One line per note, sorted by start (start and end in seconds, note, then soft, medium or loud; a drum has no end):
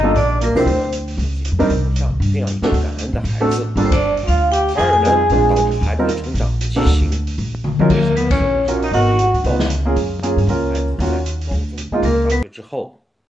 0.00 0.11 G1 medium
0.00 0.13 G3 medium
0.00 0.14 A#3 medium
0.00 0.13 D4 medium
0.00 0.12 D#4 medium
0.00 0.14 F4 medium
0.00 0.12 D#5 loud
0.04 0.14 A4 medium
0.14 0.52 A#1 medium
0.14 0.39 D4 medium
0.14 0.40 D5 medium
0.14 open hi-hat soft
0.41 0.55 A#3 medium
0.41 0.57 A#4 medium
0.41 closed hi-hat medium
0.55 0.65 C2 medium
0.55 0.65 F3 medium
0.55 0.65 C4 medium
0.55 0.90 C4 medium
0.55 0.65 D4 medium
0.55 0.66 E4 medium
0.55 0.66 G4 medium
0.55 0.90 C5 medium
0.55 open hi-hat soft
0.66 1.15 D2 medium
0.66 open hi-hat soft
0.92 closed hi-hat soft
1.08 open hi-hat soft
1.17 1.50 C#2 medium
1.17 open hi-hat soft
1.45 closed hi-hat medium
1.52 1.60 F2 medium
1.59 1.69 G2 medium
1.59 1.69 G3 medium
1.59 1.69 C4 medium
1.59 1.69 D4 medium
1.59 1.69 D#4 medium
1.59 1.69 A#4 medium
1.59 open hi-hat soft
1.70 2.19 C2 medium
1.70 open hi-hat soft
1.96 closed hi-hat medium
2.10 kick medium
2.20 2.58 G2 medium
2.20 open hi-hat soft
2.47 closed hi-hat medium
2.61 2.72 A3 medium
2.61 2.72 C4 medium
2.61 2.72 D4 medium
2.61 2.73 F#4 medium
2.61 2.73 A4 medium
2.61 muted upright bass stroke soft
2.61 snare soft
2.72 3.10 D2 medium
2.72 open hi-hat soft
2.98 closed hi-hat medium
3.13 3.23 A2 medium
3.24 3.73 A1 medium
3.24 open hi-hat soft
3.40 3.50 A3 medium
3.40 3.50 C4 medium
3.40 3.50 D4 medium
3.40 3.50 F#4 medium
3.40 3.50 A4 medium
3.51 closed hi-hat medium
3.76 4.25 G1 medium
3.76 3.90 G3 medium
3.76 3.90 A#3 medium
3.76 3.90 D4 medium
3.76 3.90 F4 medium
3.76 3.90 A4 medium
3.76 open hi-hat soft
3.84 3.91 C4 medium
3.84 3.92 C5 medium
3.91 4.15 D4 medium
3.91 4.16 D5 medium
3.91 kick medium
3.91 ride medium
4.17 open hi-hat soft
4.26 4.77 D2 medium
4.26 4.51 F4 medium
4.26 4.54 F5 medium
4.26 open hi-hat soft
4.51 4.75 G4 medium
4.51 4.79 G5 medium
4.51 closed hi-hat medium
4.68 open hi-hat soft
4.76 5.28 F2 medium
4.76 4.90 G#4 medium
4.76 4.92 G#5 loud
4.76 open hi-hat medium
4.90 5.66 G#4 medium
4.90 5.67 G#5 loud
5.05 5.19 G3 medium
5.05 5.19 C4 medium
5.05 5.19 D#4 medium
5.05 5.19 F4 medium
5.05 5.19 G#4 medium
5.05 closed hi-hat medium
5.30 5.80 A#1 medium
5.30 5.69 G#3 medium
5.30 5.69 C4 medium
5.30 5.69 D4 soft
5.30 5.69 F4 medium
5.30 5.69 G#4 medium
5.30 open hi-hat soft
5.56 closed hi-hat medium
5.71 open hi-hat soft
5.81 6.31 D#2 medium
5.81 open hi-hat soft
5.99 6.08 G3 medium
5.99 6.08 C4 medium
5.99 6.08 D#4 medium
5.99 6.08 F4 medium
5.99 6.08 A#4 medium
6.09 closed hi-hat medium
6.24 open hi-hat soft
6.34 6.83 A#1 medium
6.34 open hi-hat soft
6.61 closed hi-hat medium
6.75 6.85 A#3 medium
6.75 6.86 C4 medium
6.75 6.86 D4 medium
6.75 6.86 F#4 medium
6.75 6.86 A4 medium
6.75 open hi-hat soft
6.86 7.35 D2 medium
6.86 open hi-hat medium
7.01 kick soft
7.12 closed hi-hat medium
7.27 open hi-hat soft
7.38 7.76 A#1 medium
7.38 open hi-hat soft
7.64 mid tom medium
7.79 7.89 F#3 medium
7.79 7.89 C#4 medium
7.79 7.89 D#4 medium
7.79 7.90 F4 medium
7.79 7.90 A#4 medium
7.79 muted upright bass stroke soft
7.79 high tom medium
7.90 8.39 D#2 medium
7.90 8.14 A#3 medium
7.90 8.17 A#4 medium
7.90 kick medium
7.90 crash medium
8.16 8.30 B3 medium
8.16 8.30 B4 medium
8.16 closed hi-hat medium
8.30 8.65 C#4 medium
8.30 8.65 C#5 medium
8.30 kick medium
8.30 ride medium
8.39 8.89 A#1 medium
8.67 8.81 C#4 medium
8.67 8.81 F4 medium
8.67 8.81 F#4 medium
8.67 8.81 A#4 medium
8.67 closed hi-hat medium
8.82 8.93 D#4 medium
8.82 8.94 D#5 medium
8.82 open hi-hat soft
8.91 9.30 G#1 medium
8.91 9.06 B3 medium
8.91 9.07 D#4 medium
8.91 9.41 F#4 medium
8.91 9.07 F#4 medium
8.91 9.07 A#4 medium
8.91 9.42 F#5 medium
8.91 open hi-hat soft
9.19 closed hi-hat medium
9.34 9.43 D2 medium
9.34 open hi-hat soft
9.44 9.94 C#2 medium
9.44 9.58 B3 medium
9.44 9.59 D#4 medium
9.44 9.59 F4 medium
9.44 9.59 B4 medium
9.44 open hi-hat soft
9.59 snare medium
9.70 closed hi-hat medium
9.85 9.95 A#3 medium
9.85 9.96 C#4 medium
9.85 9.96 F4 medium
9.85 9.96 G#4 medium
9.96 10.34 F#2 medium
9.96 open hi-hat soft
10.22 10.36 A#3 medium
10.22 10.36 C#4 medium
10.22 10.36 F4 medium
10.22 10.36 G#4 medium
10.22 closed hi-hat medium
10.37 10.47 G2 medium
10.37 open hi-hat soft
10.47 10.97 C#2 medium
10.47 10.86 A#3 medium
10.47 10.87 C#4 medium
10.47 10.87 F4 medium
10.47 10.87 A#4 medium
10.47 open hi-hat soft
10.75 closed hi-hat medium
10.99 11.48 D#2 medium
10.99 11.13 A#3 medium
10.99 11.14 C#4 medium
10.99 11.14 F4 medium
10.99 11.14 F#4 medium
10.99 open hi-hat soft
11.26 closed hi-hat medium
11.41 open hi-hat soft
11.51 11.89 D2 medium
11.51 open hi-hat soft
11.78 closed hi-hat medium
11.91 12.02 G#3 medium
11.91 12.03 A#3 medium
11.91 12.03 D#4 medium
11.91 12.03 F4 medium
11.91 muted upright bass stroke soft
12.02 12.41 C#2 medium
12.02 12.27 A#3 medium
12.02 12.28 A#4 medium
12.02 open hi-hat soft
12.30 12.43 B3 medium
12.30 12.43 B4 medium
12.30 closed hi-hat medium